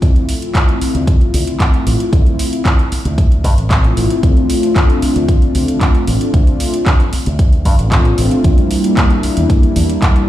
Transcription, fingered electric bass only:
0, 0, Header, 1, 3, 480
1, 0, Start_track
1, 0, Key_signature, -1, "minor"
1, 0, Tempo, 526316
1, 21, Time_signature, 4, 2, 24, 8
1, 9375, End_track
2, 0, Start_track
2, 0, Title_t, "Fingered electric bass"
2, 0, Program_c, 0, 33
2, 21, Note_on_c, 0, 38, 90
2, 103, Note_off_c, 0, 38, 0
2, 864, Note_on_c, 0, 38, 73
2, 942, Note_off_c, 0, 38, 0
2, 1222, Note_on_c, 0, 38, 93
2, 1304, Note_off_c, 0, 38, 0
2, 1700, Note_on_c, 0, 33, 88
2, 1783, Note_off_c, 0, 33, 0
2, 1940, Note_on_c, 0, 38, 89
2, 2022, Note_off_c, 0, 38, 0
2, 2783, Note_on_c, 0, 38, 75
2, 3141, Note_off_c, 0, 38, 0
2, 3141, Note_on_c, 0, 43, 81
2, 3223, Note_off_c, 0, 43, 0
2, 3267, Note_on_c, 0, 33, 90
2, 3561, Note_off_c, 0, 33, 0
2, 3623, Note_on_c, 0, 33, 75
2, 3704, Note_off_c, 0, 33, 0
2, 3860, Note_on_c, 0, 38, 86
2, 3943, Note_off_c, 0, 38, 0
2, 4705, Note_on_c, 0, 38, 75
2, 4783, Note_off_c, 0, 38, 0
2, 5062, Note_on_c, 0, 38, 89
2, 5144, Note_off_c, 0, 38, 0
2, 5542, Note_on_c, 0, 33, 88
2, 5624, Note_off_c, 0, 33, 0
2, 5782, Note_on_c, 0, 38, 94
2, 5864, Note_off_c, 0, 38, 0
2, 6628, Note_on_c, 0, 38, 78
2, 6982, Note_off_c, 0, 38, 0
2, 6982, Note_on_c, 0, 43, 84
2, 7064, Note_off_c, 0, 43, 0
2, 7107, Note_on_c, 0, 33, 95
2, 7401, Note_off_c, 0, 33, 0
2, 7464, Note_on_c, 0, 33, 83
2, 7545, Note_off_c, 0, 33, 0
2, 7702, Note_on_c, 0, 40, 95
2, 7784, Note_off_c, 0, 40, 0
2, 8548, Note_on_c, 0, 40, 74
2, 8625, Note_off_c, 0, 40, 0
2, 8903, Note_on_c, 0, 40, 94
2, 8984, Note_off_c, 0, 40, 0
2, 9375, End_track
3, 0, Start_track
3, 0, Title_t, "Muted fingered electric bass strokes"
3, 743, Note_on_c, 9, 29, 36
3, 835, Note_off_c, 9, 29, 0
3, 2663, Note_on_c, 9, 29, 38
3, 2754, Note_off_c, 9, 29, 0
3, 4583, Note_on_c, 9, 29, 39
3, 4675, Note_off_c, 9, 29, 0
3, 6503, Note_on_c, 9, 29, 38
3, 6594, Note_off_c, 9, 29, 0
3, 8423, Note_on_c, 9, 29, 38
3, 8514, Note_off_c, 9, 29, 0
3, 9375, End_track
0, 0, End_of_file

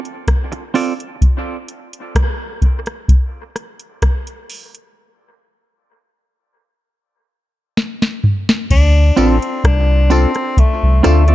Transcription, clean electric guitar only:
0, 0, Header, 1, 3, 480
1, 0, Start_track
1, 0, Key_signature, -1, "minor"
1, 0, Tempo, 936037
1, 623, Time_signature, 4, 2, 24, 8
1, 5818, End_track
2, 0, Start_track
2, 0, Title_t, "Clean electric guitar"
2, 0, Program_c, 0, 27
2, 380, Note_on_c, 0, 60, 78
2, 384, Note_on_c, 0, 65, 84
2, 386, Note_on_c, 0, 69, 80
2, 388, Note_on_c, 0, 74, 92
2, 472, Note_off_c, 0, 60, 0
2, 474, Note_off_c, 0, 65, 0
2, 475, Note_off_c, 0, 69, 0
2, 476, Note_off_c, 0, 74, 0
2, 4700, Note_on_c, 0, 60, 91
2, 4702, Note_on_c, 0, 65, 80
2, 4706, Note_on_c, 0, 69, 86
2, 4707, Note_on_c, 0, 74, 94
2, 4792, Note_off_c, 0, 60, 0
2, 4793, Note_off_c, 0, 65, 0
2, 4795, Note_off_c, 0, 69, 0
2, 4796, Note_off_c, 0, 74, 0
2, 5179, Note_on_c, 0, 60, 89
2, 5183, Note_on_c, 0, 65, 85
2, 5185, Note_on_c, 0, 69, 90
2, 5187, Note_on_c, 0, 74, 94
2, 5271, Note_off_c, 0, 60, 0
2, 5273, Note_off_c, 0, 65, 0
2, 5275, Note_off_c, 0, 69, 0
2, 5275, Note_off_c, 0, 74, 0
2, 5657, Note_on_c, 0, 60, 84
2, 5659, Note_on_c, 0, 65, 89
2, 5663, Note_on_c, 0, 69, 99
2, 5663, Note_on_c, 0, 74, 93
2, 5750, Note_off_c, 0, 60, 0
2, 5751, Note_off_c, 0, 65, 0
2, 5753, Note_off_c, 0, 69, 0
2, 5753, Note_off_c, 0, 74, 0
2, 5784, Note_on_c, 0, 74, 55
2, 5787, Note_on_c, 0, 69, 54
2, 5788, Note_on_c, 0, 65, 48
2, 5791, Note_on_c, 0, 60, 45
2, 5818, Note_off_c, 0, 60, 0
2, 5818, Note_off_c, 0, 65, 0
2, 5818, Note_off_c, 0, 69, 0
2, 5818, Note_off_c, 0, 74, 0
2, 5818, End_track
3, 0, Start_track
3, 0, Title_t, "Muted clean electric guitar strokes"
3, 266, Note_on_c, 9, 29, 43
3, 317, Note_off_c, 9, 29, 0
3, 5818, End_track
0, 0, End_of_file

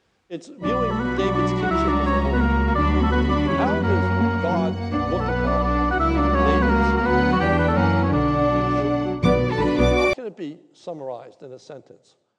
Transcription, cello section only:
0, 0, Header, 1, 2, 480
1, 0, Start_track
1, 0, Key_signature, 2, "minor"
1, 0, Tempo, 356718
1, 858, Time_signature, 3, 2, 24, 8
1, 10451, Tempo, 363636
1, 13576, End_track
2, 0, Start_track
2, 0, Title_t, "Cello section"
2, 0, Program_c, 0, 48
2, 854, Note_on_c, 0, 62, 45
2, 961, Note_off_c, 0, 62, 0
2, 1218, Note_on_c, 0, 57, 39
2, 1337, Note_on_c, 0, 59, 42
2, 1338, Note_off_c, 0, 57, 0
2, 1574, Note_on_c, 0, 62, 46
2, 1580, Note_off_c, 0, 59, 0
2, 1800, Note_off_c, 0, 62, 0
2, 1816, Note_on_c, 0, 62, 50
2, 2172, Note_off_c, 0, 62, 0
2, 2178, Note_on_c, 0, 66, 51
2, 2297, Note_on_c, 0, 64, 58
2, 2301, Note_off_c, 0, 66, 0
2, 2537, Note_on_c, 0, 62, 52
2, 2540, Note_off_c, 0, 64, 0
2, 2776, Note_on_c, 0, 61, 58
2, 2778, Note_off_c, 0, 62, 0
2, 3135, Note_off_c, 0, 61, 0
2, 3138, Note_on_c, 0, 59, 53
2, 3252, Note_on_c, 0, 58, 58
2, 3254, Note_off_c, 0, 59, 0
2, 3590, Note_off_c, 0, 58, 0
2, 3606, Note_on_c, 0, 58, 53
2, 3654, Note_off_c, 0, 58, 0
2, 3722, Note_on_c, 0, 62, 60
2, 4073, Note_off_c, 0, 62, 0
2, 4076, Note_on_c, 0, 57, 52
2, 4198, Note_off_c, 0, 57, 0
2, 4198, Note_on_c, 0, 59, 52
2, 4433, Note_on_c, 0, 62, 58
2, 4435, Note_off_c, 0, 59, 0
2, 4678, Note_off_c, 0, 62, 0
2, 4680, Note_on_c, 0, 61, 56
2, 4921, Note_on_c, 0, 59, 51
2, 4923, Note_off_c, 0, 61, 0
2, 5164, Note_on_c, 0, 58, 44
2, 5167, Note_off_c, 0, 59, 0
2, 6130, Note_off_c, 0, 58, 0
2, 6637, Note_on_c, 0, 62, 47
2, 6745, Note_off_c, 0, 62, 0
2, 7000, Note_on_c, 0, 57, 44
2, 7117, Note_on_c, 0, 59, 44
2, 7118, Note_off_c, 0, 57, 0
2, 7352, Note_off_c, 0, 59, 0
2, 7355, Note_on_c, 0, 62, 50
2, 7574, Note_off_c, 0, 62, 0
2, 7590, Note_on_c, 0, 62, 53
2, 7943, Note_off_c, 0, 62, 0
2, 7950, Note_on_c, 0, 66, 57
2, 8066, Note_on_c, 0, 64, 65
2, 8068, Note_off_c, 0, 66, 0
2, 8302, Note_off_c, 0, 64, 0
2, 8305, Note_on_c, 0, 62, 59
2, 8542, Note_on_c, 0, 61, 66
2, 8545, Note_off_c, 0, 62, 0
2, 8893, Note_off_c, 0, 61, 0
2, 8897, Note_on_c, 0, 59, 58
2, 9017, Note_off_c, 0, 59, 0
2, 9021, Note_on_c, 0, 58, 64
2, 9362, Note_off_c, 0, 58, 0
2, 9378, Note_on_c, 0, 58, 61
2, 9493, Note_on_c, 0, 59, 62
2, 9495, Note_off_c, 0, 58, 0
2, 9847, Note_on_c, 0, 54, 55
2, 9852, Note_off_c, 0, 59, 0
2, 9968, Note_on_c, 0, 55, 63
2, 9970, Note_off_c, 0, 54, 0
2, 10065, Note_off_c, 0, 55, 0
2, 10203, Note_on_c, 0, 59, 54
2, 10325, Note_off_c, 0, 59, 0
2, 10325, Note_on_c, 0, 57, 53
2, 10446, Note_on_c, 0, 58, 50
2, 10447, Note_off_c, 0, 57, 0
2, 10808, Note_on_c, 0, 61, 44
2, 10809, Note_off_c, 0, 58, 0
2, 10931, Note_off_c, 0, 61, 0
2, 10933, Note_on_c, 0, 62, 46
2, 12125, Note_off_c, 0, 62, 0
2, 12864, Note_on_c, 0, 62, 59
2, 13303, Note_off_c, 0, 62, 0
2, 13330, Note_on_c, 0, 66, 61
2, 13576, Note_off_c, 0, 66, 0
2, 13576, End_track
0, 0, End_of_file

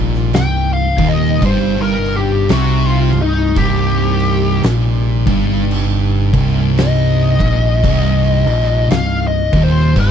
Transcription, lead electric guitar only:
0, 0, Header, 1, 2, 480
1, 0, Start_track
1, 0, Key_signature, -3, "minor"
1, 0, Tempo, 1067616
1, 1599, Time_signature, 4, 2, 24, 8
1, 4543, End_track
2, 0, Start_track
2, 0, Title_t, "Lead electric guitar"
2, 0, Program_c, 0, 29
2, 158, Note_on_c, 0, 79, 110
2, 312, Note_off_c, 0, 79, 0
2, 328, Note_on_c, 0, 77, 78
2, 478, Note_off_c, 0, 77, 0
2, 488, Note_on_c, 0, 75, 97
2, 638, Note_off_c, 0, 75, 0
2, 654, Note_on_c, 0, 72, 92
2, 801, Note_off_c, 0, 72, 0
2, 817, Note_on_c, 0, 70, 89
2, 963, Note_off_c, 0, 70, 0
2, 973, Note_on_c, 0, 67, 101
2, 1121, Note_off_c, 0, 67, 0
2, 1137, Note_on_c, 0, 66, 84
2, 1284, Note_off_c, 0, 66, 0
2, 1289, Note_on_c, 0, 65, 91
2, 1439, Note_off_c, 0, 65, 0
2, 1448, Note_on_c, 0, 63, 93
2, 1599, Note_off_c, 0, 63, 0
2, 1611, Note_on_c, 0, 67, 106
2, 2071, Note_off_c, 0, 67, 0
2, 3054, Note_on_c, 0, 75, 110
2, 3988, Note_off_c, 0, 75, 0
2, 4005, Note_on_c, 0, 77, 95
2, 4157, Note_off_c, 0, 77, 0
2, 4169, Note_on_c, 0, 75, 93
2, 4318, Note_off_c, 0, 75, 0
2, 4332, Note_on_c, 0, 72, 91
2, 4480, Note_off_c, 0, 72, 0
2, 4495, Note_on_c, 0, 72, 117
2, 4543, Note_off_c, 0, 72, 0
2, 4543, End_track
0, 0, End_of_file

